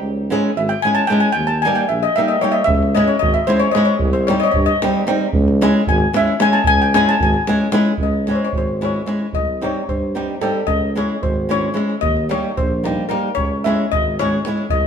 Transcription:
0.01 C#2
0.30 G#3 C#4 E4 G#4
0.56 G#1 E5
0.69 G5
0.82 G#3 C#4 E4 G#5
0.87 G#4
0.95 A5
1.07 G#3 C#4 G5
1.11 E4 G#4
1.20 G#5
1.32 D#2 G5
1.47 A5
1.62 G3 A#3 G#5
1.66 D#4 G4
1.75 G5
1.89 A#1 E5
2.03 D#5
2.16 G3 A#3 D#4 G4 E5
2.28 D#5
2.41 G3 A#3 D#4 G4 C#5
2.52 D#5 E5
2.64 C#2 E5, davul low
2.83 davul high
2.95 G#3 C#4 E4 G#4 D#5, davul high
3.07 C#5
3.19 G#1 D#5, davul low
3.34 E5
3.47 G#3 C#4 E4 G#4 C5, davul high
3.60 C#5, davul high
3.71 G#3 D#5, davul high
3.76 C#4 E4 G#4
3.85 C#5, davul high
3.99 C2, davul low
4.13 C5, davul high
4.27 G3 C4 D#4 G4 C#5, davul high
4.40 C#5 D#5
4.45 D#5
4.52 G2 C#5, davul low
4.66 D#5
4.82 G3 C4 D#4 G4, davul high
5.07 G3 C4 D#4 G4, davul high
5.21 davul high
5.32 C#2, davul low
5.48 davul high
5.61 G#3 C#4 E4 G#4, davul high
5.87 G#1 G#5, davul low
6.13 G#3 C#4 E4 G#4 E5, davul high
6.28 davul high
6.40 G#3 C#4 E4 G#4 G#5, davul high
6.53 A5, davul high
6.64 C#2 G#5, davul low
6.80 G5, davul high
6.94 G#3 C#4 E4 G#4 G#5, davul high
7.09 A5
7.20 G#1 G#5, davul low
7.34 davul high
7.47 G#3 C#4 E4 G#4, davul high
7.60 davul high
7.72 G#3 C#4 E4 G#4, davul high
7.85 davul high
7.98 C#2, davul low
8.03 D#5
8.27 G#3 C#4 E4 G#4 C#5, davul high
8.35 C5
8.40 davul high
8.45 C#5
8.53 G#1, davul low
8.58 C5
8.81 G#3 C#4 E4 G#4 C#5, davul high
9.06 G#3 C#4 E4 G#4, davul high
9.20 davul high
9.32 C2 D#5, davul low
9.61 G3 C4 D#4 G4 C#5, davul high
9.75 davul high
9.87 G2 C5, davul low
10.15 G3 C4 D#4 G4, davul high
10.41 G3 C4 D#4 G4 A4, davul high
10.55 davul high
10.66 C#2 D#5, davul low
10.95 G#3 C#4 E4 G#4 C#5, davul high
11.10 davul high
11.22 G#1 C5, davul low
11.49 G#3 C#4 E4 G#4 C#5, davul high
11.74 G#3 C#4 E4 G#4, davul high
11.90 davul high
12.01 D#2 D#5, davul low
12.16 davul high
12.29 G3 A#3 D#4 G4 C#5, davul high
12.44 davul high
12.57 A#1 C5, davul low
12.84 G3 A#3 D#4 G4, davul high
13.09 G3 A#3 D#4 G4 A#4, davul high
13.35 C#2 C#5, davul low
13.64 G#3 C#4 E4 G#4 E5, davul high
13.80 davul high
13.92 G#1 D#5, davul low
14.19 G#3 C#4 E4 G#4 C#5, davul high
14.45 G#3 C#4 E4 G#4, davul high
14.58 davul high
14.69 C2 D#5, davul low

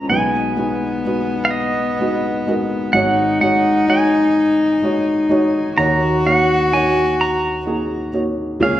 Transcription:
Already playing: G#3 C#4 F4 A#4 C5
0.09 B1 B2 G#3 B3 D#4 F#4 B4 G#5
0.57 G#3 D#4 F#4 B4
1.05 G#3 D#4 F#4 B4
1.45 F5
1.51 D#5
2.00 G#3 D#4 F#4 B4
2.47 G#3 D#4 F#4 A#4
2.93 G#1 G#2 G#3 D#4 F#4 C#5 F#5
3.41 G#3 D#4 F#4 C#5 F#5
3.88 G#3 D#4 F#4 C#5 G#5
4.82 G#3 D#4 F#4 C#5
5.29 G#3 D#4 F#4 C#5
5.76 D#2 D#3 A#3 D#4 F#4 C#5 A#5
6.25 A#3 D#4 F#4 C#5 F#5
6.72 A#3 D#4 F#4 C#5 G#5
7.21 A#5
7.65 A#3 D#4 F#4 G#4
8.13 A#3 D#4 F#4 C#5
8.60 C#2 C#3 A#3 F4 G#4 C#5 F5

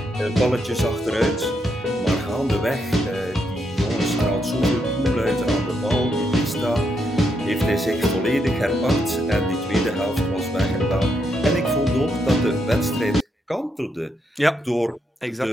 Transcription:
Already playing: G#1 B3 F#4 G#4
0.14 G#1 A#3 F#4, open hi-hat
0.36 G#1, kick, snare, closed hi-hat
0.57 F#1 B3 G#4, open hi-hat
0.71 A#4
0.79 E1 E4 G#4 B4, kick, closed hi-hat
1.00 open hi-hat
1.11 E1 E4 C#5
1.21 E4 A#4 C#5, kick, snare, closed hi-hat
1.42 E1 D#4 B4, open hi-hat
1.64 E1 B3 G#4, kick, closed hi-hat
1.84 E1 A#3 F#4 B4, open hi-hat
2.06 E1 B3 G#4, kick, snare, closed hi-hat
2.27 E1 G#4, open hi-hat
2.49 F#1 C#4 F#4 A#4, kick, closed hi-hat
2.71 A#3 F#4, open hi-hat
2.81 F#1
2.93 kick, snare, closed hi-hat
3.13 F#1 B3 G#4, open hi-hat
3.35 F#1 C#4 A#4, kick, closed hi-hat
3.56 F#1 B3 G#4, open hi-hat
3.78 E1, kick, snare
3.89 snare
3.99 A#1 A#3 F#4, snare
4.10 snare
4.19 B1 B2 D#3 F#3 B3 D#4 B4 D#5, kick, closed hi-hat
4.41 F#3 B3 D#4 B4, open hi-hat
4.52 B1 E4 C#5
4.62 B2 D#3 F#3 B3 D#4 F#4 B4 C#5, kick, snare, closed hi-hat
4.83 B1 F#3 B3 D#4 B4 C#5, open hi-hat
5.05 B1 F#3 B3 D#4 G#4 B4, kick, closed hi-hat
5.26 B1 F#3 A#3 B3 D#4 F#4 B4, open hi-hat
5.47 A#1 B2 D#3 F#3 B3 D#4 G#4 B4, kick, snare, closed hi-hat
5.69 G#1 G#3 B3 D#4 G#4, open hi-hat
5.90 G#2 D#3 G#3 B3 D#4 G#4 B4, kick, closed hi-hat
6.10 B3 C#4 D#4 G#4 A#4, open hi-hat
6.15 G#3
6.23 G#1
6.33 G#2 D#3 G#3 B3 D#4 G#4, kick, snare, closed hi-hat
6.54 G#1 G#3 B3 D#4 G#4 B4, open hi-hat
6.74 G#1 G#3 B3 D#4 G#4, kick, closed hi-hat
6.79 G#4
6.97 G#1 G#3 A#3 B3 D#4 F#4 G#4, open hi-hat
7.18 G#1 G#2 D#3 G#3 B3 D#4 G#4, kick, snare, closed hi-hat
7.39 F#1 G#3 B3 D#4 G#4, open hi-hat
7.60 E1 E3 F#3 B3 E4 G#4 B4, kick, closed hi-hat
7.82 B3 E4 G#4, open hi-hat
7.92 E1 E4 C#5
8.03 E3 F#3 B3 E4 G#4 A#4 C#5, kick, snare, closed hi-hat
8.24 E1 B3 D#4 E4 G#4 B4, open hi-hat
8.46 E1 F#3 B3 E4 G#4, kick, closed hi-hat
8.67 E1 A#3 B3 E4 F#4 G#4 B4, open hi-hat
8.89 E1 E3 F#3 B3 E4 G#4, kick, snare, closed hi-hat
9.09 E1 B3 E4 G#4, open hi-hat
9.31 F#1 F#3 C#4 F#4 A#4, kick, closed hi-hat
9.52 B3 C#4 F#4 G#4 A#4, open hi-hat
9.64 F#1
9.74 F#3 C#4 F#4 A#4, kick, snare, closed hi-hat
9.94 F#1 C#4 F#4 A#4, open hi-hat
10.16 F#1 F#3 C#4 F#4 G#4 A#4, kick, closed hi-hat
10.37 F#1 A#3 C#4 F#4 A#4, open hi-hat
10.58 E1 F#3 C#4 F#4 A#4, kick, snare
10.70 high tom
10.79 A#1 B3 C#4 F#4 G#4 A#4 B4, mid tom
10.91 floor tom
11.01 B1 B2 D#3 F#3 B3 D#4 B4, kick, closed hi-hat
11.23 F#3 B3 D#4 B4, open hi-hat
11.33 B1 E4 C#5
11.44 B2 D#3 F#3 B3 D#4 F#4 B4 C#5, kick, snare, closed hi-hat
11.65 B1 F#3 B3 D#4 B4 D#5, open hi-hat
11.86 B1 F#3 B3 D#4 G#4 B4, kick, closed hi-hat
12.07 B1 F#3 A#3 B3 D#4 F#4 B4, open hi-hat
12.29 A#1 B2 D#3 F#3 B3 D#4 G#4 B4, kick, snare, closed hi-hat
12.50 G#1 G#3 B3 D#4 G#4 B4, open hi-hat
12.71 G#2 D#3 G#3 B3 D#4 G#4 B4, kick, closed hi-hat
12.93 G#3 B3 C#4 D#4 G#4 A#5, open hi-hat
13.04 G#1
13.14 G#2 D#3 G#3 B3 D#4 G#4, kick, snare, closed hi-hat

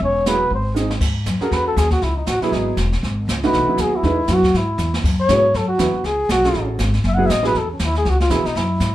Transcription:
0.00 E1 C#4 C#5, brush sweep, kick
0.26 F#3 B3 E4 G#4 B4, snare, hi-hat pedal
0.51 G#1 C4, brush sweep, kick
0.55 C5
0.74 G#3 C4 D#4 G#4, snare, hi-hat pedal
0.90 snare
1.01 G#2, brush sweep, kick, snare, crash
1.26 F#2, kick, snare, hi-hat pedal
1.40 C#4 F#4 G#4 A4 A#4, muted upright bass stroke, snare
1.51 E2 B4, brush sweep, kick, snare
1.67 A4
1.76 D#2 G#4, kick, snare, hi-hat pedal
1.91 F#4, kick, snare
2.02 C#2 E4, brush sweep, snare
2.17 D#4
2.27 A1 F#4, kick, snare, hi-hat pedal
2.41 F#3 B3 E4 G#4, muted upright bass stroke, snare
2.52 G#1 D#4, brush sweep, kick, snare
2.77 E1, kick, snare, hi-hat pedal
2.92 snare
3.02 G#1, brush sweep, kick, snare
3.28 C#2, kick, snare, hi-hat pedal
3.43 E3 A3 D#4 F#4 B4, snare
3.52 B1, brush sweep, kick, snare
3.66 F#3 B3 E4 F#4, muted upright bass stroke
3.77 D#2 G#4, kick, snare, hi-hat pedal
3.96 E4
4.03 E2 A3 D#4 G#4 B4, brush sweep, kick, snare
4.28 F#2 F#3 B3 E4 F#4, kick, snare, hi-hat pedal
4.33 F#4
4.43 kick, snare
4.54 G#2 E4, brush sweep, snare
4.78 E2, snare, hi-hat pedal
4.94 snare
5.04 F#2, brush sweep, kick, snare, crash
5.20 C#5
5.29 G#2 F#3 B3 E4 G#4, kick, snare, hi-hat pedal
5.54 F#2 A4, brush sweep, kick, snare
5.68 F#4
5.78 E2 F#3 B3 E4 B4, kick, snare, hi-hat pedal
5.93 muted upright bass stroke
6.04 C#2 G#4, brush sweep, kick, snare
6.29 B1 F#4, kick, snare, hi-hat pedal
6.44 C#4 F#4 G#4 A4, snare
6.54 A1, brush sweep, kick, snare
6.79 G#1, kick, snare, hi-hat pedal
6.94 snare
7.04 F#1 E5, brush sweep, kick, snare
7.14 F#3 B3 E4 F#5
7.18 G#4
7.26 A1 E5, kick, snare, hi-hat pedal
7.31 D#5
7.42 F#3 B3 E4 G#4, snare
7.47 B4
7.54 E2 A4, brush sweep, kick, snare
7.72 C#4
7.79 D#2, kick, snare, hi-hat pedal
7.84 E4
7.95 G#4, snare
8.05 C#2, brush sweep, kick, snare
8.10 F#4
8.20 F4, snare
8.29 E2 F#3 B3 E4 G#4, kick, snare, hi-hat pedal
8.37 C#2
8.45 B1 D#4, snare
8.55 F#2 E4, brush sweep, kick, snare
8.80 G#2, kick, snare, hi-hat pedal

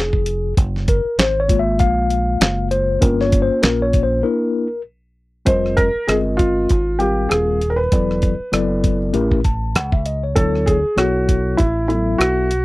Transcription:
Already playing: F1 G#4
0.13 kick
0.26 closed hi-hat
0.57 F#1, kick, closed hi-hat
0.76 snare
0.88 A#4, kick, closed hi-hat
1.05 muted fingered electric bass stroke
1.18 G#1 C5, snare, closed hi-hat
1.40 C#5
1.48 G#3 A#3 F4, kick, closed hi-hat
1.59 E5
1.79 A#1 F5, kick, closed hi-hat
2.10 closed hi-hat
2.40 F#1, snare, closed hi-hat
2.71 C5, closed hi-hat
3.01 G1 A#3 C#4 F4 A#4, kick, closed hi-hat
3.21 C#5, snare
3.32 kick, closed hi-hat
3.42 C5
3.62 A#1 A#4, snare, closed hi-hat
3.82 C#5
3.93 kick, closed hi-hat
4.03 C5
4.23 A#3 D4 E4 A#4
5.45 F1 G3 C4 F4 A#4 C5 D#5, kick, closed hi-hat
5.66 cross-stick
5.77 A#4, kick, closed hi-hat
5.95 muted fingered electric bass stroke
6.08 G1 G#3 C4 F4 G#4 A#4 D#5, cross-stick, closed hi-hat
6.37 F4, kick, closed hi-hat
6.69 G#1, kick, closed hi-hat
6.99 G3 C4 F4 G4 A#4 F5, closed hi-hat
7.29 D#1 G#4, cross-stick, closed hi-hat
7.61 closed hi-hat
7.70 A#4
7.76 B4
7.92 E1 F#3 B3 E4 A4 D5, kick, closed hi-hat
8.11 cross-stick
8.22 kick, closed hi-hat
8.40 muted fingered electric bass stroke
8.52 F#1 F#3 B3 E4 A4 D5, cross-stick, closed hi-hat
8.84 kick, closed hi-hat
9.13 A1 A3 C#4 E4 G4 A#4, closed hi-hat
9.31 kick
9.44 A5, kick, closed hi-hat
9.75 C#2 F#5, cross-stick, closed hi-hat
9.92 E5, kick
10.06 D#5, closed hi-hat
10.24 C#5
10.35 D2 F#3 B3 E4 A4 C#5, kick, closed hi-hat
10.55 cross-stick
10.66 G#4, kick, closed hi-hat
10.84 muted fingered electric bass stroke
10.96 B1 F#3 B3 E4 F#4 A4 C#5, cross-stick, closed hi-hat
11.29 kick, closed hi-hat
11.57 A1 E4, kick, closed hi-hat
11.88 E3 B3 E4 A4 E5, closed hi-hat
11.95 F#3
12.18 B1 F#4, cross-stick, closed hi-hat
12.51 closed hi-hat

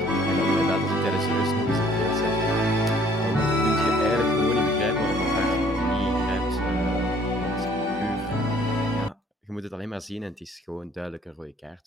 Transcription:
Already playing: F#2 C#4 A4 C#5 F#5 A5
0.05 G1 G2 B3 C#4 E4 G4 G5 C#6
0.28 B3
0.47 E4 G4
0.67 B4
0.86 B3 E4 G4 E5 G5 B5
1.08 G5
1.28 E4 G4 B4
1.48 G4
1.66 A1 A2 A3 C#4 E4 F#4 G4 E5 A5
1.89 C#4
2.07 C#4 G4
2.46 C#4 E4 G4 E5
2.69 G5
2.88 C#4 F#4 G4
3.13 G4
3.32 D2 D3 A3 D4 E4 F#4 G4 F#5 E6
3.55 D4
3.74 D4 F#4 A4
3.96 D5
4.15 A3 D4 F#4 F#5 D6
4.36 A5
4.56 D4 F#4 D5
4.75 A4
4.95 B1 B2 B3 C#4 D4 E4 F#4 B4 C#6
5.16 B3
5.36 D4 F#4
5.58 B4
5.73 D4 F#4 B4 B5 C#6
5.77 B3 D4 F#4 D5 B5
5.99 F#5
6.16 D4 F#4 B4
6.40 F#4
6.57 F#3 B3 D4 F#4 B4 F#5
6.61 D4
6.80 B3
6.99 D4 F#4
7.22 B4
7.42 G3 D4 F#4 D5 G5
7.46 E4
7.66 F#5
7.86 D4 F#4 B4
7.91 D4
8.11 F#4
8.30 A1 A2 B3 C#4 E4 A4 E5 B5
8.35 C#4
8.75 C#4 E4 A4
8.99 C#5

